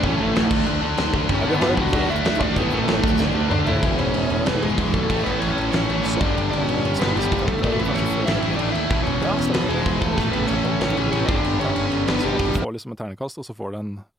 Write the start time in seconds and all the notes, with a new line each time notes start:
0.01 A1 A2 E3 A3 C#4 C#5, kick, crash
0.17 A1 A2 E3 A3
0.21 A3 A4
0.33 A1 A2 E3 A3, snare, crash
0.49 D2 D3 A3 D4, kick, crash
0.65 D2 D3 A3 D4, crash
0.82 D2 D3 A3 D4
0.98 D2 D3 A3 D4, snare, crash
1.14 D2 D3 A3 D4, kick
1.28 G1 G2 D3 G3, kick, crash
1.32 C#4 C#5
1.45 G1 G2 D3 G3 B3
1.49 B4
1.60 G1 G2 D3 G3, snare, crash
1.77 C#2 G2 D3 G3 F#4, kick
1.81 F#5
1.93 D2 D3 A3 D4, kick, crash
2.09 D2 D3 A3 D4 E4 E5
2.25 D2 D3 A3 D4, snare, crash
2.40 D2 D3 A3 D4 D5, kick
2.56 A1 A2 E3 A3 B3 B4, kick, crash
2.72 A1 A2 E3 A3 A4
2.87 A1 A2 E3 A3, snare, crash
3.02 D2 D3 A3 D4, kick
3.19 D2 D3 A3 D4, snare
3.34 D2 D3 A3 D4
3.49 D2 D3 A3 D4 D5, mid tom
3.65 D2 D3 A3 D4 E4 E5, floor tom
3.82 E1 E2 B2, kick, crash
3.86 E3
3.98 E1 C#4 C#5, crash
4.14 E1, crash
4.30 E1, crash
4.44 E1 E2 B2 E3 B4, snare, crash
4.49 B3
4.61 E1 E2 B2 E3 G#3 G#4, crash
4.78 E1 E2 B2 E3, kick, crash
4.93 B1 A3 A4, kick, crash
5.09 A1 A2 E3 A3, kick, crash
5.24 A1 B3 B4, crash
5.40 A1 C#4 C#5, crash
5.58 A1, crash
5.71 A1 A2 E3 A3 C#4 C#5, snare, crash
5.89 A1 E3 A3, crash
5.93 A2
6.04 A1 A2 E3 A3 C#4 C#5, crash
6.20 G1 G2 D3 D4 D5, kick, crash
6.25 G3
6.37 G1, crash
6.51 G1 C#4 D5, crash
6.62 C#5
6.68 G1, crash
6.83 G1 G2 D3 G3, crash
7.00 G1 G2 D3 G3 B3 B4, snare, crash
7.16 G1 G2 D3 G3 G4, crash
7.32 G1, kick, crash
7.47 G1 A3 A4, kick, crash
7.63 A1 A2 E3, kick, crash
7.67 A3
7.79 A1 B3 B4, crash
7.95 A1 C#4 C#5, crash
8.11 A1, crash
8.25 A1 A2 E3 E5, snare, crash
8.29 A3 E4
8.42 A1 E3 A3, crash
8.46 A2
8.56 A1 A2 D4 D5, crash
8.61 E3 A3
8.72 D#2 E4 E5, crash
8.89 E1 E2 B2, kick, crash
8.93 E3
9.03 E1 C#4 C#5, crash
9.21 E1, crash
9.38 E1, crash
9.52 E1 E2 B2 B3 B4, snare, crash
9.58 E3
9.68 E1 E2 B2 E3 G#3 G#4, crash
9.85 E1 E2 B2 E3, kick, crash
10.01 E1 A4, kick, crash
10.05 A3
10.16 A1 A2 E3 A3, kick, crash
10.31 A1 B3 B4, crash
10.48 A1 C#4 C#5, crash
10.65 A1, crash
10.80 A1 A2 E3 A3 C#4 C#5, snare, crash
10.97 A1 A2 E3 A3, crash
11.12 A1 A2 E3 C#4 C#5, crash
11.16 A3
11.26 G1 G2 D4 D5, kick, crash
11.30 D3 G3
11.44 G1, crash
11.60 G1 C#4 C#5, crash
11.76 G1, crash
11.91 G1 D3 G3, crash
11.96 G2
12.07 G1 G2 D3 B3 B4, snare, crash
12.12 G3
12.23 G1 G2 D3 G3 G4, crash
12.39 G1, kick, crash
12.55 E2, kick, crash